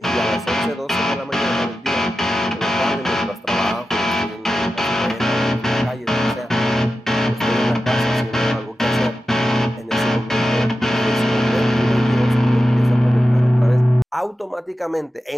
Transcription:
X:1
M:4/4
L:1/16
Q:"Swing" 1/4=91
K:Bmix
V:1 name="Overdriven electric guitar"
[F,^A,EG] z [F,A,EG] z2 [F,A,EG] z2 [F,A,EG] z2 [F,A,EG] z [F,A,EG] z2 | [F,^A,EG] z [F,A,EG] z2 [F,A,EG] z2 [F,A,EG] z2 [F,A,EG] z [F,A,EG] z2 | [B,,A,CD] z [B,,A,CD] z2 [B,,A,CD] z2 [B,,A,CD] z2 [B,,A,CD] z [B,,A,CD] z2 | [B,,A,CD] z [B,,A,CD] z2 [B,,A,CD] z2 [B,,A,CD] z2 [B,,A,CD] z [B,,A,CD] z2 |
[B,,A,CD]16 |]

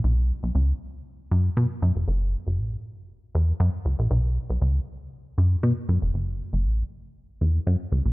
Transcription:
X:1
M:4/4
L:1/16
Q:1/4=118
K:F#m
V:1 name="Analog synth bass" clef=bass
B,,,3 B,,, C,,2 z4 F,,2 B,, z F,, ^E,,, | F,,,3 F,,, A,,,2 z4 E,,2 F,, z C,, ^A,,, | B,,,3 B,,, C,,2 z4 F,,2 B,, z F,, ^E,,, | F,,,3 F,,, A,,,2 z4 E,,2 F,, z C,, ^A,,, |]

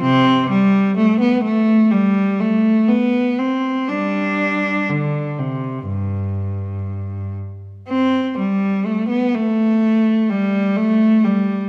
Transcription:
X:1
M:4/4
L:1/16
Q:1/4=62
K:Gmix
V:1 name="Cello"
[C,C]2 G,2 A, B, A,2 G,2 A,2 B,2 C2 | [G,D]4 D,2 C,2 G,,6 z2 | C2 G,2 A, B, A,4 G,2 A,2 G,2 |]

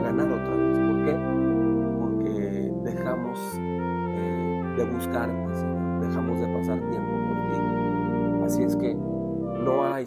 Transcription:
X:1
M:3/4
L:1/16
Q:1/4=54
K:F
V:1 name="Cornet"
G8 z2 c B | A B A2 G F E G F G A2 | B8 z2 d2 |]
V:2 name="French horn section"
E8- E2 z2 | z4 C8 | B,2 D6 E2 F2 |]
V:3 name="Euphonium"
E8- E2 z2 | C12 | B,12 |]
V:4 name="Trombone" clef=bass
G,4 C B,2 A, G, F,2 G, | F,12 | G,8 E,3 z |]
V:5 name="Tuba" clef=bass
C,,8- C,,2 z2 | F,,12 | B,,,8 C,,3 z |]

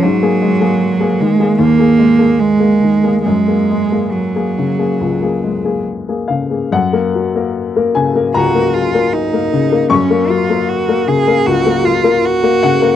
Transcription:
X:1
M:4/4
L:1/16
Q:1/4=76
K:F#
V:1 name="Cello"
F,6 G,2 A,4 G,4 | G,4 F,8 z4 | z8 F2 E2 D4 | C2 E2 F2 G2 F2 E2 F4 |]
V:2 name="Upright piano"
z16 | z12 z2 e2 | f6 g2 a8 | c'12 z2 f2 |]
V:3 name="Upright piano"
G,, [A,G] G, [A,G]2 [A,G] D, [A,G] D,, [A,G] G, [A,G]2 [A,G] D, [A,G] | F,, [A,G] G, [A,G]2 [A,G] C, [A,G] C,, [A,G] G, [A,G]2 [A,G] C, [A,G] | F,, [A,A] F, [A,A]2 [A,A] C, [A,A] C,, [A,A] F, [A,A]2 [A,A] C, [A,A] | F,, [A,A] F, [A,A]2 [A,A] C, [A,A] C,, [A,A] F, [A,A]2 [A,A] C, [A,A] |]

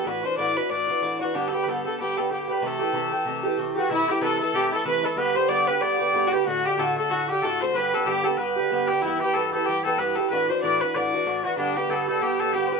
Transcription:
X:1
M:4/4
L:1/16
Q:"Swing" 1/4=188
K:Ador
V:1 name="Fiddle"
B2 c2 d2 B2 d6 F2 | D3/2 A/2 G3/2 B/2 A2 A2 G2 A2 G2 B2 | A12 z2 F2 | E2 G3/2 B/2 A2 A2 G2 A2 B2 A2 |
B2 c2 d2 B2 d4- d3/2 F/2 G2 | F2 G2 A2 A2 F2 G2 A2 c2 | B2 A2 G2 A2 B6 G2 | E2 G2 A2 A2 G2 A2 B2 A2 |
B2 c2 d2 B2 d6 F2 | D2 G2 A2 A2 G2 A2 G3/2 c/2 B2 |]
V:2 name="Oboe"
z16 | z16 | z12 z2 F2 | E2 G2 A2 A2 G2 A2 B2 A2 |
B2 c2 d2 B2 d6 G2 | F2 G2 A2 A2 F2 G2 A2 c2 | B4 G2 A2 B6 G2 | E2 G2 A2 A2 G2 A2 B2 z2 |
B2 c2 d2 B2 d6 F2 | D2 G2 A2 A2 G2 A2 G4 |]
V:3 name="Bouzouki"
[A,,E,DF]2 [E,DF]2 [A,,E,DF]2 [E,DF]2 [A,,E,DF]2 [E,DF]2 [A,,E,DF]2 [E,DF]2 | [G,,D,B,G]2 [D,B,G]2 [G,,D,B,G]2 [D,B,G]2 [G,,D,B,G]2 [D,B,G]2 [G,,D,B,G]2 [D,B,G]2 | [C,E,A,G]2 [E,A,G]2 [C,E,A,G]2 [E,A,G]2 [C,E,A,G]2 [E,A,G]2 [C,E,A,G]2 [E,A,G]2 | [C,E,A,E]2 [E,A,E]2 [C,E,A,E]2 [E,A,E]2 [C,E,A,E]2 [E,A,E]2 [C,E,A,E]2 [E,A,E]2 |
[G,,D,B,G]2 [D,B,G]2 [G,,D,B,G]2 [D,B,G]2 [G,,D,B,G]2 [D,B,G]2 [G,,D,B,G]2 [D,B,G]2 | [A,,D,A,F]2 [D,A,F]2 [A,,D,A,F]2 [D,A,F]2 [A,,D,A,F]2 [D,A,F]2 [A,,D,A,F]2 [D,A,F]2 | [G,,D,B,G]2 [D,B,G]2 [G,,D,B,G]2 [D,B,G]2 [G,,D,B,G]2 [D,B,G]2 [G,,D,B,G]2 [D,B,G]2 | [G,,E,B,G]2 [E,B,G]2 [G,,E,B,G]2 [E,B,G]2 [G,,E,B,G]2 [E,B,G]2 [G,,E,B,G]2 [E,B,G]2 |
[A,,E,DF]2 [E,DF]2 [A,,E,DF]2 [E,DF]2 [A,,E,DF]2 [E,DF]2 [A,,E,DF]2 [E,DF]2 | [G,,D,B,G]2 [D,B,G]2 [G,,D,B,G]2 [D,B,G]2 [G,,D,B,G]2 [D,B,G]2 [G,,D,B,G]2 [D,B,G]2 |]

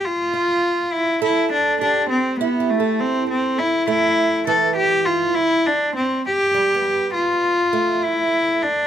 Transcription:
X:1
M:3/4
L:1/16
Q:1/4=101
K:Flyd
V:1 name="Cello"
F6 E2 E2 D2 | D2 C2 B,2 A,2 C2 C2 | E2 E4 A2 G2 F2 | E2 D2 C2 G6 |
F6 E4 D2 |]
V:2 name="Steel-string acoustic guitar"
z2 F6 A4 | G4 E G A6 | z2 A,4 E,6 | z8 G, B,3- |
B,3 z A,6 z2 |]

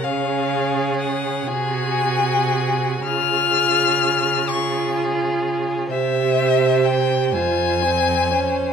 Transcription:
X:1
M:6/8
L:1/8
Q:3/8=42
K:Db
V:1 name="Violin"
f2 g a3 | f'3 d' z2 | =e2 =g a3 |]
V:2 name="Violin"
A3 A3 | A3 A3 | c3 c3 |]
V:3 name="Viola"
D3 G3 | F3 F3 | =G3 F C D |]
V:4 name="Cello" clef=bass
D,3 C,3 | D,6 | C,3 F,,3 |]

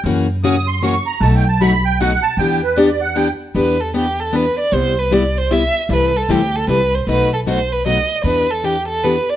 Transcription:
X:1
M:3/4
L:1/16
Q:"Swing" 1/4=153
K:Em
V:1 name="Accordion"
z4 ^d'2 c'2 ^c'2 ^a2 | (3a2 g2 a2 b2 g2 f2 a2 | g2 B2 d2 f2 g2 z2 | z12 |
z12 | z12 | z12 | z12 |]
V:2 name="Violin"
z12 | z12 | z12 | B2 A2 G2 A2 B2 d2 |
c2 B2 d2 c2 e3 z | B2 A2 G2 A2 B2 c2 | B2 A2 c2 B2 ^d3 z | B2 A2 G2 A2 B2 d2 |]
V:3 name="Steel-string acoustic guitar"
[^C,E,^A,^CF]2 z2 [C,E,A,CF]2 z2 [C,E,A,CF]2 z2 | [B,,F,A,^DF]2 z2 [B,,F,A,DF]2 z2 [B,,F,A,DF]2 z2 | [E,B,DG]2 z2 [E,B,DG]2 z2 [E,B,DG]2 z2 | [E,B,DG]2 z2 [E,B,DG]2 z2 [E,B,DG]2 z2 |
[C,G,B,EG]2 z2 [C,G,B,EG]2 z2 [C,G,B,EG]2 z2 | [C,E,G,CEA]2 z2 [C,E,G,CEA]2 z2 [C,E,G,CEA]2 z2 | [B,,F,A,^DF]2 z2 [B,,F,A,DF]2 z2 [B,,F,A,DF]2 z2 | [E,B,DG]2 z2 [E,B,DG]2 z2 [E,B,DG]2 z2 |]
V:4 name="Upright bass" clef=bass
F,,12 | B,,,12 | E,,12 | E,,12 |
C,,12 | C,,4 D,,4 C,,4 | B,,,12 | E,,12 |]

